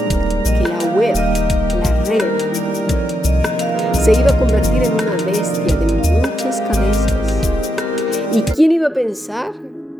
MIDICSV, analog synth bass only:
0, 0, Header, 1, 2, 480
1, 0, Start_track
1, 0, Key_signature, -3, "major"
1, 0, Tempo, 697674
1, 74, Time_signature, 4, 2, 24, 8
1, 5883, End_track
2, 0, Start_track
2, 0, Title_t, "Analog synth bass"
2, 0, Program_c, 0, 38
2, 70, Note_on_c, 0, 27, 88
2, 276, Note_off_c, 0, 27, 0
2, 313, Note_on_c, 0, 34, 99
2, 427, Note_off_c, 0, 34, 0
2, 790, Note_on_c, 0, 27, 105
2, 1243, Note_off_c, 0, 27, 0
2, 1270, Note_on_c, 0, 34, 95
2, 1385, Note_off_c, 0, 34, 0
2, 2233, Note_on_c, 0, 36, 90
2, 2347, Note_off_c, 0, 36, 0
2, 2712, Note_on_c, 0, 36, 100
2, 3164, Note_off_c, 0, 36, 0
2, 3192, Note_on_c, 0, 31, 79
2, 3306, Note_off_c, 0, 31, 0
2, 3912, Note_on_c, 0, 32, 93
2, 4116, Note_off_c, 0, 32, 0
2, 4155, Note_on_c, 0, 39, 96
2, 4268, Note_off_c, 0, 39, 0
2, 4629, Note_on_c, 0, 32, 100
2, 5082, Note_off_c, 0, 32, 0
2, 5110, Note_on_c, 0, 27, 97
2, 5225, Note_off_c, 0, 27, 0
2, 5883, End_track
0, 0, End_of_file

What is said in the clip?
que la web, la red, se iba a convertir en una bestia de muchas cabezas. ¿Y quién iba a pensar